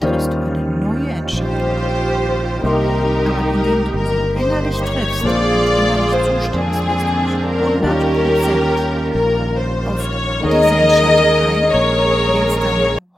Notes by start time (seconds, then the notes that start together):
Already playing: D#4
0.00 D#2 D#3 G3 C#4 D#4 F4
0.04 D#3 G3 C#4 F4 C5
1.33 A#1 F4 G4
1.37 C5
2.61 C2 C3 A#3 D#4 G4
2.65 D#4 A#4 C6
3.54 A#4
3.94 G1 A#4
4.40 C5
4.84 C#5
5.21 A#1 A#2 A#3 D4 G#4
5.25 D3 G#3 C4 F4 G#4 C5 D5
6.12 C5
6.54 F2 C4 D4 G#4
7.43 A#4
7.80 D#3 F#3 D#4 F4
7.84 D#2 D#3 G3 C#4 F4 G4 A#4
9.14 A#1 A#4
9.57 C5
10.01 C#5
10.41 D#2 D#3 A#3 D#4 G#4 A#4
10.45 D#3 G#3 G#4 C#5 D#5
11.72 A#1 G#4 A#4 C#5
12.59 C#5